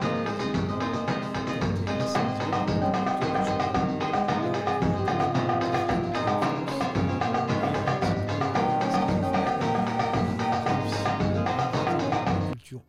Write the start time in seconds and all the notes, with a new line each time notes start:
0.01 F2 D#3 F3 G#3 A#3 C4 F4 G#4 C5 D#5, pandeiro, shaker, surdo
0.15 pandeiro, shaker
0.26 G#3 F4 G#4 C5 D#5, pandeiro
0.39 D#3 G#3 C4 F4 G#4 C5 D#5, pandeiro, shaker
0.54 C3, pandeiro, shaker, surdo
0.69 G#4 C5 D#5, pandeiro, shaker
0.80 D#3 G#3 A#3 C4 F4 G#4 C5 D#5, pandeiro
0.93 C5 D#5, pandeiro, shaker
0.97 G#4
1.07 F2 C3 D#3 G#3 C4 F4 G#4 C5 D#5, pandeiro, shaker, surdo
1.22 G#4 C5 D#5, pandeiro, shaker
1.35 F4 G#4 C5 D#5, pandeiro, surdo
1.47 D#3 G#3 C4 F4 G#4 C5 D#5, pandeiro, shaker
1.61 C3 A#3, pandeiro, shaker, surdo
1.75 pandeiro, shaker
1.87 D#3 G#3 C4 F4 G#4 C5 D#5, pandeiro
2.00 G#4 C5 D#5, pandeiro, shaker
2.14 G#2 G#3 A#3 G#4 C5 D#5 G5, pandeiro, tamborim, shaker, surdo
2.28 C4, pandeiro, shaker
2.40 D#4 G#4 C5 D#5 G5, pandeiro, shaker
2.53 G3 C4 D#4 G#4 C5 D#5 G5, pandeiro, tamborim, shaker
2.68 D#3 G#3, pandeiro, shaker, surdo
2.81 G3 C4 C#4 D#4 C5 D#5 G5, pandeiro, shaker
2.94 G3 C4 D#4 G#4 C5 D#5 G5, pandeiro, tamborim, shaker
3.06 C5 D#5 G5, pandeiro, tamborim, shaker
3.20 G#2 D#3 G#4 C5 D#5 G5, pandeiro, shaker, surdo
3.34 G3 C4 D#4 C5 D#5 G5, pandeiro, tamborim, shaker
3.46 G#4 C5 D#5 G5, pandeiro, shaker, surdo
3.59 G#4 C5 D#5 G5, pandeiro, tamborim, shaker
3.74 D#3 G3 C4 D#4, pandeiro, tamborim, shaker, surdo
3.88 pandeiro, shaker
4.00 G#4 C5 D#5 G5, pandeiro
4.13 G#3 C5 D#5 G5, pandeiro, tamborim, shaker
4.28 G#2 F3 G#3 C4 D#4 F4 G#4 C5 D#5, pandeiro, tamborim, shaker, surdo
4.42 F4, pandeiro, shaker
4.54 F4 G#4 C5 D#5, pandeiro, shaker
4.66 F3 C4 D#4 F4 G#4 C5 D#5, pandeiro, tamborim, shaker
4.82 G#2 G#3, pandeiro, shaker, surdo
4.93 G#4 C5 D#5, pandeiro, shaker
4.98 G4
5.06 F3 C4 D#4 F4 G#4 C5 D#5, pandeiro, tamborim
5.10 F4
5.19 G#4 C5 D#5, pandeiro, tamborim, shaker
5.34 G#2 C3 F4 G#4 C5 D#5, pandeiro, shaker, surdo
5.47 F3 C4 D#4 G#4 C5 D#5, pandeiro, tamborim, shaker
5.60 F4 G#4 C5 D#5, pandeiro
5.72 F4 G#4 C5 D#5, pandeiro, tamborim, shaker
5.88 G#2 C3 F3 C4 D#4, pandeiro, tamborim, shaker, surdo
6.03 pandeiro, shaker
6.12 F4 G#4 C5 D#5, pandeiro, shaker
6.16 D#4
6.26 G#3 G#4 C5 D#5, pandeiro, tamborim, shaker
6.41 C#3 F3 G#3 C4 F4 C5 C#5 F5, pandeiro, tamborim, shaker, surdo
6.55 pandeiro, shaker
6.67 C#4 F4 C5 C#5 F5, pandeiro
6.80 F3 G#3 C4 F4 C5 C#5 F5, pandeiro, tamborim, shaker
6.95 G#2 C#3 G#3, pandeiro, shaker, surdo
7.07 C4 C5 C#5 F5, pandeiro, shaker
7.20 F3 G#3 A#3 C4 F4 C5 C#5 F5, pandeiro, tamborim, shaker
7.32 C5 C#5 F5, pandeiro, tamborim, shaker
7.47 G#2 C#3 F4 C5 C#5 F5, pandeiro, shaker, surdo
7.61 F3 G#3 C4 C5 C#5 F5, pandeiro, tamborim, shaker
7.73 G#3 F4 C5 C#5 F5, pandeiro, shaker, surdo
7.86 G3 F4 C5 C#5 F5, pandeiro, tamborim, shaker
8.01 G#2 F3 G#3 C4, pandeiro, tamborim, shaker, surdo
8.16 pandeiro, shaker
8.27 F4 C5 C#5 F5, pandeiro, shaker
8.40 C#3 C5 C#5 F5, pandeiro, tamborim, shaker
8.54 D#3 G3 A#3 D#4 G4 A#4 D#5 G5, pandeiro, tamborim, shaker, surdo
8.68 C4, pandeiro, shaker
8.80 G3 A#3 C#4 D#4 G4 A#4 D#5 G5, pandeiro, shaker
8.94 G3 A#3 D#4 G4 A#4 D#5 G5, pandeiro, tamborim, shaker
9.07 A#2 D#3 G3 A#3 D#4, pandeiro, shaker, surdo
9.22 C#4 A#4 D#5 G5, pandeiro, shaker
9.33 G3 A#3 D#4 G4 A#4 D#5 G5, pandeiro, tamborim, shaker
9.46 C4 A#4 D#5 G5, pandeiro, tamborim, shaker
9.60 A#2 D#3 A#3 G4 A#4 D#5 G5, pandeiro, shaker, surdo
9.74 G3 A#3 D#4 A#4 D#5 G5, pandeiro, tamborim, shaker
9.86 G4 A#4 D#5 G5, pandeiro
9.99 G4 A#4 D#5 G5, pandeiro, tamborim, shaker
10.13 A#2 G3 A#3 D#4, pandeiro, tamborim, shaker, surdo
10.28 pandeiro, shaker
10.39 G4 A#4 D#5 G5, pandeiro, shaker
10.52 A#2 A#4 D#5 G5, pandeiro, tamborim, shaker
10.66 G#2 F3 G#3 C4 D#4 G#4 C5 F5, pandeiro, tamborim, shaker, surdo
10.80 A#3, pandeiro, shaker
10.92 G#3 D#4 G#4 C5 F5, pandeiro
11.06 F3 C4 D#4 G#4 C5 F5, pandeiro, tamborim, shaker
11.19 D#3 G#3, pandeiro, shaker, surdo
11.34 F3 A#3 C4 D#4 G#4 C5 F5, pandeiro, shaker
11.46 F3 C4 D#4 G#4 C5 F5, pandeiro, tamborim, shaker
11.59 G#4 C5 F5, pandeiro, tamborim, shaker
11.73 G#2 D#3 D#4 G#4 C5, pandeiro, shaker, surdo
11.77 F5
11.87 F3 C4 D#4 F4 G#4 C5 F5, pandeiro, tamborim, shaker
11.99 C#4 D#4 G#4 C5 F5, pandeiro, shaker
12.12 C4 D#4 G#4 C5 F5, pandeiro, tamborim, shaker
12.27 D#3 F3 C4 D#4, pandeiro, tamborim, shaker, surdo
12.41 pandeiro, shaker